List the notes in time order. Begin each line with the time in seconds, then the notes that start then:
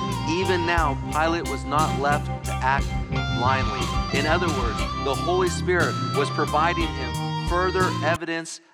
Already playing: G3 C4 C5
0.08 A#1 C3, closed hi-hat
0.17 A#4
0.41 G1 G3, closed hi-hat
0.77 C2 C3, kick, closed hi-hat
1.10 C2 C3, closed hi-hat
1.43 C2 C4, closed hi-hat
1.76 C2 G3, snare, closed hi-hat
2.09 C2 C3, closed hi-hat
2.43 C2 G3, closed hi-hat
2.78 C2 C3, kick, snare
2.95 kick
3.11 C2 C3, high tom
3.17 F5
3.29 mid tom
3.45 G2 C4 C5, mid tom
3.49 E5
3.62 kick
3.78 C2 G3 C5 D5, snare
3.85 C5
3.94 D5, kick
4.09 A#1 E5
4.13 C3, snare
4.28 C5, floor tom
4.45 G1 G3 E5, snare
4.63 kick
4.78 C2 C3 E3 G3 D4 E4 D5, kick, closed hi-hat
5.13 C2, closed hi-hat
5.32 C5
5.46 E2 G5, closed hi-hat
5.80 A#2 E5, snare, closed hi-hat
6.13 C3 E3 G3 D4 E4 D5, closed hi-hat
6.20 C5
6.30 D5
6.46 D2 C5, closed hi-hat
6.79 D#2 D#3 A#3 D#4 G4 A#4, kick, closed hi-hat
7.14 D#3, closed hi-hat
7.47 D#2 A#4, kick, closed hi-hat
7.80 A#2 C5, snare, closed hi-hat
8.13 D#3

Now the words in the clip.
even now, Pilate was not left to act blindly. In other words, the Holy Spirit was providing him further evidence